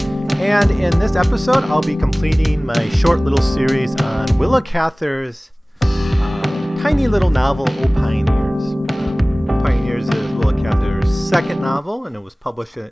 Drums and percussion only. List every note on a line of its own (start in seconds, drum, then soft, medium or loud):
0.00 closed hi-hat medium
0.30 snare loud
0.30 closed hi-hat loud
0.62 kick loud
0.62 closed hi-hat medium
0.92 kick loud
0.92 closed hi-hat medium
1.23 kick medium
1.23 closed hi-hat medium
1.53 snare loud
1.53 closed hi-hat medium
1.83 closed hi-hat medium
2.13 closed hi-hat medium
2.32 kick medium
2.32 closed hi-hat medium
2.45 kick medium
2.45 closed hi-hat medium
2.75 snare loud
2.75 closed hi-hat loud
2.94 kick loud
3.06 closed hi-hat medium
3.37 kick loud
3.37 closed hi-hat medium
3.68 closed hi-hat medium
3.98 snare loud
3.98 closed hi-hat medium
4.27 kick medium
4.27 closed hi-hat medium
5.82 kick loud
5.82 crash medium
6.12 kick medium
6.44 snare loud
7.22 kick medium
7.35 kick medium
7.67 snare loud
7.83 kick loud
8.27 kick loud
8.89 snare loud
9.19 kick loud
9.67 kick medium
9.67 snare soft
10.12 snare loud
10.43 kick loud
10.72 kick loud
11.02 kick medium
11.34 snare loud